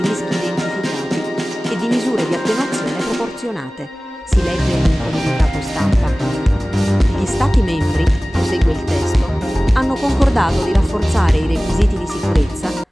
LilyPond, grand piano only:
\new Staff \with { instrumentName = "Grand piano" } { \time 4/4 \key c \minor \tempo 4 = 112 <f aes c' ees' g'>4. <f aes c' ees' g'>8 <f aes c' ees' g'>4. <f aes c' ees' g'>8 | <f g c' ees' g'>4 <f g c' ees' g'>4 r2 | <d ees bes c' g'>4. <ees bes c' d' g'>2 <ees bes c' d' g'>8 | <f g bes d' g'>4. <f g bes d' g'>2 <f aes c' ees' g'>8 |
<f aes c' ees'>4. <f aes c' ees' g'>2 <f aes c' ees' g'>8 | <f bes d' ees' g'>4. <f bes d' ees' g'>2 <f bes d' ees' c''>8 | }